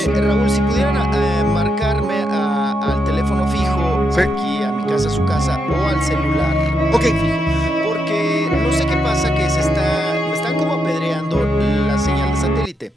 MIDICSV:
0, 0, Header, 1, 5, 480
1, 0, Start_track
1, 0, Key_signature, 4, "minor"
1, 0, Tempo, 705882
1, 34, Time_signature, 4, 2, 24, 8
1, 8606, End_track
2, 0, Start_track
2, 0, Title_t, "Analog synth pad"
2, 0, Program_c, 0, 89
2, 0, Note_on_c, 0, 85, 89
2, 34, Note_on_c, 0, 80, 76
2, 36, Note_on_c, 0, 56, 83
2, 1935, Note_off_c, 0, 80, 0
2, 1957, Note_on_c, 0, 78, 79
2, 3848, Note_off_c, 0, 56, 0
2, 3856, Note_off_c, 0, 78, 0
2, 3870, Note_on_c, 0, 52, 80
2, 3874, Note_on_c, 0, 75, 73
2, 7685, Note_off_c, 0, 52, 0
2, 7687, Note_off_c, 0, 75, 0
2, 7687, Note_off_c, 0, 85, 0
2, 7716, Note_on_c, 0, 80, 78
2, 7716, Note_on_c, 0, 85, 92
2, 7717, Note_on_c, 0, 61, 88
2, 8606, Note_off_c, 0, 61, 0
2, 8606, Note_off_c, 0, 80, 0
2, 8606, Note_off_c, 0, 85, 0
2, 8606, End_track
3, 0, Start_track
3, 0, Title_t, "Felt piano"
3, 0, Program_c, 1, 0
3, 0, Control_c, 1, 64, 127
3, 25, Note_on_c, 1, 56, 85
3, 40, Note_on_c, 1, 61, 84
3, 43, Control_c, 1, 64, 0
3, 54, Note_on_c, 1, 68, 92
3, 147, Control_c, 1, 64, 127
3, 725, Note_off_c, 1, 56, 0
3, 733, Note_off_c, 1, 61, 0
3, 740, Note_off_c, 1, 68, 0
3, 744, Note_on_c, 1, 56, 79
3, 760, Note_on_c, 1, 61, 67
3, 776, Note_on_c, 1, 68, 78
3, 1341, Note_off_c, 1, 56, 0
3, 1348, Note_off_c, 1, 61, 0
3, 1357, Note_off_c, 1, 68, 0
3, 1360, Note_on_c, 1, 56, 83
3, 1374, Note_on_c, 1, 61, 76
3, 1390, Note_on_c, 1, 68, 84
3, 1923, Note_off_c, 1, 56, 0
3, 1930, Note_off_c, 1, 61, 0
3, 1938, Note_off_c, 1, 68, 0
3, 1941, Note_on_c, 1, 56, 92
3, 1955, Note_on_c, 1, 61, 76
3, 1972, Note_on_c, 1, 68, 99
3, 2643, Note_off_c, 1, 56, 0
3, 2650, Note_off_c, 1, 61, 0
3, 2659, Note_off_c, 1, 68, 0
3, 2662, Note_on_c, 1, 56, 75
3, 2675, Note_on_c, 1, 61, 66
3, 2689, Note_on_c, 1, 68, 80
3, 3259, Note_off_c, 1, 56, 0
3, 3266, Note_off_c, 1, 61, 0
3, 3273, Note_off_c, 1, 68, 0
3, 3282, Note_on_c, 1, 56, 80
3, 3296, Note_on_c, 1, 49, 73
3, 3311, Note_on_c, 1, 68, 92
3, 3844, Note_off_c, 1, 56, 0
3, 3851, Note_off_c, 1, 49, 0
3, 3858, Note_off_c, 1, 68, 0
3, 3863, Note_on_c, 1, 52, 89
3, 3877, Note_on_c, 1, 61, 81
3, 3882, Control_c, 1, 64, 0
3, 3892, Note_on_c, 1, 63, 96
3, 4017, Control_c, 1, 64, 127
3, 4564, Note_off_c, 1, 52, 0
3, 4571, Note_off_c, 1, 61, 0
3, 4579, Note_off_c, 1, 63, 0
3, 4585, Note_on_c, 1, 52, 73
3, 4600, Note_on_c, 1, 61, 66
3, 4613, Note_on_c, 1, 75, 83
3, 5181, Note_off_c, 1, 52, 0
3, 5188, Note_off_c, 1, 61, 0
3, 5195, Note_off_c, 1, 75, 0
3, 5205, Note_on_c, 1, 52, 78
3, 5216, Note_on_c, 1, 61, 67
3, 5232, Note_on_c, 1, 75, 88
3, 5766, Note_off_c, 1, 52, 0
3, 5771, Note_off_c, 1, 61, 0
3, 5779, Note_off_c, 1, 75, 0
3, 5785, Note_on_c, 1, 52, 91
3, 5800, Note_on_c, 1, 61, 87
3, 5814, Note_on_c, 1, 75, 97
3, 6485, Note_off_c, 1, 52, 0
3, 6493, Note_off_c, 1, 61, 0
3, 6500, Note_off_c, 1, 75, 0
3, 6502, Note_on_c, 1, 52, 75
3, 6516, Note_on_c, 1, 61, 65
3, 6531, Note_on_c, 1, 63, 79
3, 7099, Note_off_c, 1, 52, 0
3, 7107, Note_off_c, 1, 61, 0
3, 7114, Note_off_c, 1, 63, 0
3, 7123, Note_on_c, 1, 52, 78
3, 7135, Note_on_c, 1, 61, 73
3, 7150, Note_on_c, 1, 63, 88
3, 7685, Note_off_c, 1, 52, 0
3, 7691, Note_off_c, 1, 61, 0
3, 7698, Note_off_c, 1, 63, 0
3, 7701, Note_on_c, 1, 56, 93
3, 7714, Note_on_c, 1, 61, 86
3, 7723, Control_c, 1, 64, 0
3, 7729, Note_on_c, 1, 68, 105
3, 7842, Control_c, 1, 64, 127
3, 8403, Note_off_c, 1, 56, 0
3, 8410, Note_off_c, 1, 61, 0
3, 8417, Note_off_c, 1, 68, 0
3, 8422, Note_on_c, 1, 57, 73
3, 8436, Note_on_c, 1, 61, 65
3, 8450, Note_on_c, 1, 68, 83
3, 8606, Note_off_c, 1, 57, 0
3, 8606, Note_off_c, 1, 61, 0
3, 8606, Note_off_c, 1, 68, 0
3, 8606, End_track
4, 0, Start_track
4, 0, Title_t, "Cello"
4, 0, Program_c, 2, 42
4, 51, Note_on_c, 2, 56, 121
4, 536, Note_on_c, 2, 54, 105
4, 546, Note_off_c, 2, 56, 0
4, 781, Note_on_c, 2, 56, 94
4, 791, Note_off_c, 2, 54, 0
4, 1727, Note_off_c, 2, 56, 0
4, 1972, Note_on_c, 2, 56, 94
4, 2461, Note_on_c, 2, 54, 92
4, 2471, Note_off_c, 2, 56, 0
4, 2697, Note_on_c, 2, 56, 86
4, 2707, Note_off_c, 2, 54, 0
4, 3652, Note_on_c, 2, 60, 88
4, 3662, Note_off_c, 2, 56, 0
4, 3880, Note_off_c, 2, 60, 0
4, 3885, Note_on_c, 2, 61, 107
4, 4122, Note_on_c, 2, 63, 98
4, 4132, Note_off_c, 2, 61, 0
4, 4176, Note_on_c, 2, 61, 88
4, 4187, Note_off_c, 2, 63, 0
4, 4238, Note_on_c, 2, 63, 102
4, 4249, Note_off_c, 2, 61, 0
4, 4599, Note_off_c, 2, 63, 0
4, 4603, Note_on_c, 2, 64, 104
4, 5566, Note_on_c, 2, 63, 106
4, 5577, Note_off_c, 2, 64, 0
4, 5760, Note_off_c, 2, 63, 0
4, 5765, Note_on_c, 2, 66, 84
4, 5803, Note_on_c, 2, 64, 121
4, 5813, Note_off_c, 2, 66, 0
4, 6038, Note_off_c, 2, 64, 0
4, 6044, Note_on_c, 2, 66, 115
4, 6525, Note_on_c, 2, 68, 106
4, 6535, Note_off_c, 2, 66, 0
4, 7479, Note_off_c, 2, 68, 0
4, 7724, Note_on_c, 2, 56, 124
4, 8211, Note_on_c, 2, 54, 103
4, 8221, Note_off_c, 2, 56, 0
4, 8404, Note_off_c, 2, 54, 0
4, 8404, Note_on_c, 2, 54, 64
4, 8447, Note_on_c, 2, 52, 86
4, 8457, Note_off_c, 2, 54, 0
4, 8606, Note_off_c, 2, 52, 0
4, 8606, End_track
5, 0, Start_track
5, 0, Title_t, "Fingered electric bass"
5, 0, Program_c, 3, 33
5, 39, Note_on_c, 3, 37, 98
5, 497, Note_off_c, 3, 37, 0
5, 515, Note_on_c, 3, 37, 102
5, 975, Note_off_c, 3, 37, 0
5, 998, Note_on_c, 3, 32, 98
5, 1119, Note_off_c, 3, 32, 0
5, 1237, Note_on_c, 3, 37, 77
5, 1358, Note_off_c, 3, 37, 0
5, 1957, Note_on_c, 3, 37, 95
5, 2416, Note_off_c, 3, 37, 0
5, 2439, Note_on_c, 3, 37, 98
5, 2897, Note_off_c, 3, 37, 0
5, 3393, Note_on_c, 3, 32, 79
5, 3516, Note_off_c, 3, 32, 0
5, 3533, Note_on_c, 3, 42, 75
5, 3621, Note_off_c, 3, 42, 0
5, 3636, Note_on_c, 3, 37, 104
5, 3758, Note_off_c, 3, 37, 0
5, 3877, Note_on_c, 3, 37, 95
5, 4336, Note_off_c, 3, 37, 0
5, 4359, Note_on_c, 3, 37, 97
5, 4817, Note_off_c, 3, 37, 0
5, 4838, Note_on_c, 3, 32, 95
5, 4959, Note_off_c, 3, 32, 0
5, 5077, Note_on_c, 3, 37, 76
5, 5198, Note_off_c, 3, 37, 0
5, 5798, Note_on_c, 3, 37, 100
5, 6257, Note_off_c, 3, 37, 0
5, 6279, Note_on_c, 3, 37, 105
5, 6737, Note_off_c, 3, 37, 0
5, 7714, Note_on_c, 3, 37, 96
5, 8175, Note_off_c, 3, 37, 0
5, 8193, Note_on_c, 3, 37, 106
5, 8606, Note_off_c, 3, 37, 0
5, 8606, End_track
0, 0, End_of_file